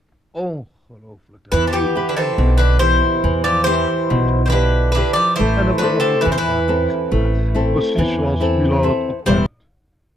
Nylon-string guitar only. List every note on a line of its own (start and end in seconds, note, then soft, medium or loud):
1.53 2.36 E3 medium
1.95 2.65 E4 soft
1.95 2.65 G4 soft
1.95 2.65 B4 medium
2.38 3.22 B2 medium
2.80 3.50 E4 soft
2.80 3.50 G4 soft
3.24 4.08 E3 medium
3.67 4.36 E4 soft
3.67 4.36 G4 soft
4.10 4.94 B2 medium
4.53 4.95 E4 soft
4.53 4.96 G4 soft
4.53 4.96 B4 medium
4.96 5.31 E4 soft
4.96 5.32 G4 soft
4.96 5.31 B4 medium
5.40 6.23 A3 medium
5.83 6.52 E4 soft
5.83 6.52 A4 soft
5.83 6.52 C5 medium
6.25 7.09 E3 medium
6.68 7.38 C4 soft
6.68 7.37 E4 soft
6.68 7.38 A4 soft
7.12 7.95 A3 medium
7.55 8.24 C4 medium
7.55 8.24 E4 soft
7.55 8.24 A4 soft
7.98 8.82 E3 medium
8.40 9.10 C4 medium
8.40 8.82 E4 soft
8.40 8.83 A4 soft
8.83 9.18 E4 soft
8.83 9.18 A4 soft
8.83 9.18 C5 medium
9.26 9.46 G3 medium